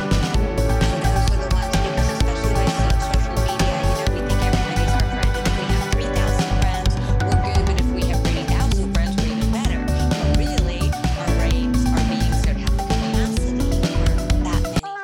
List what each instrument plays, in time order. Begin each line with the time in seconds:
Already playing: analog synth pad G3 B4 F#5, grand piano D4 G4 B4
0.00 synth arpeggio sound G3
0.11 fm bass G1, synth arpeggio sound B3, snare
0.23 synth arpeggio sound F#5, snare
0.34 fm bass A1, synth arpeggio sound A3, analog synth pad A3 C#4 G4, grand piano C#4 E4 A4, kick, closed hi-hat
0.46 synth arpeggio sound C#4
0.58 fm bass A1, synth arpeggio sound C#5, closed hi-hat
0.69 fm bass A1, synth arpeggio sound G5, closed hi-hat
0.81 fm bass A1, synth arpeggio sound G5, snare
0.93 synth arpeggio sound C#5
1.04 fm bass A1, synth arpeggio sound G5, closed hi-hat
1.16 fm bass A1, synth arpeggio sound G5, closed hi-hat
1.27 fm bass A1, synth arpeggio sound A3, kick, closed hi-hat
1.39 synth arpeggio sound C#4
1.51 fm bass A1, synth arpeggio sound C#5, kick, closed hi-hat
1.62 synth arpeggio sound G5, closed hi-hat
1.74 fm bass G1, synth arpeggio sound G5, snare, clap
1.86 synth arpeggio sound C#5
1.97 fm bass B1, synth arpeggio sound A4, open hi-hat
2.09 synth arpeggio sound A4, closed hi-hat
2.20 fm bass A1, synth arpeggio sound A3, grand piano C#4 E4 A4, kick, closed hi-hat
2.32 synth arpeggio sound C#4
2.44 fm bass A1, synth arpeggio sound C#5, closed hi-hat
2.55 fm bass A1, synth arpeggio sound G5, closed hi-hat
2.67 synth arpeggio sound G5, snare
2.79 fm bass A1, synth arpeggio sound C#5
2.90 fm bass A1, synth arpeggio sound G5, kick, closed hi-hat
3.02 synth arpeggio sound G5, closed hi-hat
3.13 fm bass A1, synth arpeggio sound A3, kick, closed hi-hat
3.25 synth arpeggio sound C#4
3.37 fm bass A1, synth arpeggio sound C#5, closed hi-hat
3.48 synth arpeggio sound G5, closed hi-hat
3.60 fm bass G1, grand piano C#5, synth arpeggio sound G5, snare, clap
3.72 synth arpeggio sound C#5
3.83 fm bass F#1, synth arpeggio sound A4, open hi-hat
3.95 synth arpeggio sound A4, closed hi-hat
4.07 fm bass G1, analog synth pad G3 B4 F#5, synth arpeggio sound G3, grand piano D4 G4 B4, kick, closed hi-hat
4.18 synth arpeggio sound B3
4.30 fm bass G1, synth arpeggio sound B4, closed hi-hat
4.41 fm bass G1, synth arpeggio sound F#5, closed hi-hat
4.53 fm bass G1, synth arpeggio sound F#5, snare
4.65 synth arpeggio sound B4
4.76 fm bass G1, synth arpeggio sound F#5, closed hi-hat
4.88 fm bass G1, synth arpeggio sound F#5, closed hi-hat
5.00 fm bass G1, synth arpeggio sound G3, kick, closed hi-hat
5.12 synth arpeggio sound B3
5.23 fm bass G1, synth arpeggio sound B4, kick, closed hi-hat
5.34 synth arpeggio sound F#5, closed hi-hat
5.46 fm bass F#1, synth arpeggio sound F#5, snare, clap
5.58 synth arpeggio sound B4
5.69 fm bass A1, synth arpeggio sound G4, open hi-hat
5.81 synth arpeggio sound G4, closed hi-hat
5.92 fm bass G1, synth arpeggio sound G3, grand piano D4 G4 C#5, kick, closed hi-hat
6.04 synth arpeggio sound B3
6.16 fm bass G1, synth arpeggio sound B4, closed hi-hat
6.27 fm bass G1, synth arpeggio sound F#5, closed hi-hat
6.39 synth arpeggio sound F#5, snare
6.51 fm bass G1, synth arpeggio sound B4
6.62 fm bass G1, synth arpeggio sound F#5, kick, closed hi-hat
6.74 synth arpeggio sound F#5, closed hi-hat
6.86 fm bass G1, synth arpeggio sound G3, kick, high tom
6.97 synth arpeggio sound B3, high tom
7.09 fm bass G1, synth arpeggio sound B4
7.20 synth arpeggio sound F#5, mid tom
7.32 fm bass F#1, synth arpeggio sound F#5, mid tom
7.44 synth arpeggio sound B4
7.55 fm bass E1, synth arpeggio sound G4, floor tom
7.67 synth arpeggio sound G4, floor tom
7.78 fm bass A1, synth arpeggio sound A3, soft synth lead B3, grand piano C#4 E4 A4, kick, closed hi-hat
7.90 synth arpeggio sound C#4
8.02 fm bass A1, soft synth lead B3, synth arpeggio sound C#5, closed hi-hat
8.13 fm bass A1, synth arpeggio sound G5, closed hi-hat
8.25 fm bass A1, soft synth lead A3, synth arpeggio sound G5, snare
8.37 synth arpeggio sound C#5
8.48 fm bass A1, synth arpeggio sound G5, closed hi-hat
8.60 fm bass A1, synth arpeggio sound G5, closed hi-hat
8.71 fm bass A1, soft synth lead G3, synth arpeggio sound A3, kick, closed hi-hat
8.83 synth arpeggio sound C#4
8.95 fm bass A1, synth arpeggio sound C#5, kick, closed hi-hat
9.06 synth arpeggio sound G5, closed hi-hat
9.18 fm bass G1, soft synth lead A3, synth arpeggio sound G5, snare
9.30 synth arpeggio sound C#5
9.41 fm bass A1, synth arpeggio sound A4, closed hi-hat
9.53 synth arpeggio sound A4, closed hi-hat
9.65 fm bass D2, grand piano A3 D4 F#4, synth arpeggio sound B3, soft synth lead B3, kick, closed hi-hat
9.76 synth arpeggio sound D4
9.88 fm bass D2, synth arpeggio sound D5, closed hi-hat
9.99 fm bass D2, synth arpeggio sound F#5, closed hi-hat
10.11 soft synth lead D4, synth arpeggio sound F#5, snare
10.23 fm bass D2, synth arpeggio sound D5
10.34 fm bass D2, synth arpeggio sound F#5, kick, closed hi-hat
10.46 synth arpeggio sound F#5, closed hi-hat
10.58 fm bass D2, synth arpeggio sound B3, kick, closed hi-hat
10.70 synth arpeggio sound D4
10.81 fm bass D2, synth arpeggio sound D5, closed hi-hat
10.92 synth arpeggio sound F#5, closed hi-hat
11.04 fm bass B1, synth arpeggio sound F#5, snare
11.16 synth arpeggio sound D5
11.27 fm bass A1, grand piano A3 C#4 E4, synth arpeggio sound A4, closed hi-hat
11.39 synth arpeggio sound A4, closed hi-hat
11.51 synth arpeggio sound A3, soft synth lead B3, kick, closed hi-hat
11.63 synth arpeggio sound C#4
11.74 fm bass A1, synth arpeggio sound C#5, closed hi-hat
11.86 fm bass A1, synth arpeggio sound G5, closed hi-hat
11.97 fm bass A1, soft synth lead A3, synth arpeggio sound G5, snare
12.09 synth arpeggio sound C#5
12.20 fm bass A1, synth arpeggio sound G5, closed hi-hat
12.32 fm bass A1, synth arpeggio sound G5, closed hi-hat
12.44 fm bass A1, soft synth lead G3, synth arpeggio sound A3, kick, closed hi-hat
12.55 synth arpeggio sound C#4
12.67 fm bass A1, synth arpeggio sound C#5, kick, closed hi-hat
12.79 synth arpeggio sound G5, closed hi-hat
12.90 fm bass A1, soft synth lead A3, synth arpeggio sound G5, snare
13.02 synth arpeggio sound C#5
13.13 fm bass G1, soft synth lead A3, synth arpeggio sound A4, closed hi-hat
13.25 synth arpeggio sound A4, closed hi-hat
13.37 fm bass E1, synth arpeggio sound F#3, grand piano F#3 B3 E4, soft synth lead B3, kick, closed hi-hat
13.48 synth arpeggio sound B3
13.60 fm bass E1, soft synth lead C#4, synth arpeggio sound B4, closed hi-hat
13.71 fm bass E1, synth arpeggio sound E5, closed hi-hat
13.83 soft synth lead D4, synth arpeggio sound E5, snare
13.95 fm bass E1, synth arpeggio sound B4
14.06 fm bass E1, synth arpeggio sound E5, kick, closed hi-hat
14.18 synth arpeggio sound E5, closed hi-hat
14.30 fm bass E1, synth arpeggio sound F#3, kick, closed hi-hat
14.41 synth arpeggio sound B3
14.53 fm bass E1, synth arpeggio sound B4, closed hi-hat
14.65 synth arpeggio sound E5, closed hi-hat
14.76 fm bass F#1, synth arpeggio sound E5, snare